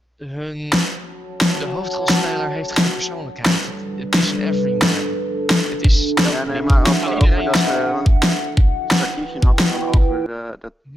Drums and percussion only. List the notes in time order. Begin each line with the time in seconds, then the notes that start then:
0.73 snare
1.41 snare
2.09 snare
2.78 snare
3.46 snare
4.14 snare
4.82 snare
5.50 snare
5.84 kick
6.19 snare
6.70 kick
6.87 snare
7.21 kick
7.55 snare
8.06 kick
8.23 snare
8.57 kick
8.91 snare
9.42 kick
9.59 snare
9.94 kick